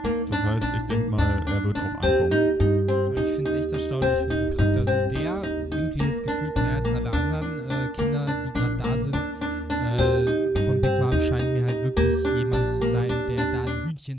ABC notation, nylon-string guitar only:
X:1
M:7/8
L:1/8
Q:1/4=106
K:Eb
V:1 name="Nylon-string guitar"
B, D D B, D D D | C E E C E E E | C E E C E E E | B, D D B, D D D |
B, D D B, D D D | C E E C E E E | B, D D B, D D D |]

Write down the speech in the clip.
Das heißt, ich denke mal, er wird auch ankommen. Aber ich finde es echt erstaunlich für diesen Charakter. Also der irgendwie jetzt gefühlt mehr als alle anderen äh, Kinder, die gerade da sind. Äh, von Big Mom scheint mir halt wirklich jemand zu sein, der da ein Hühnchen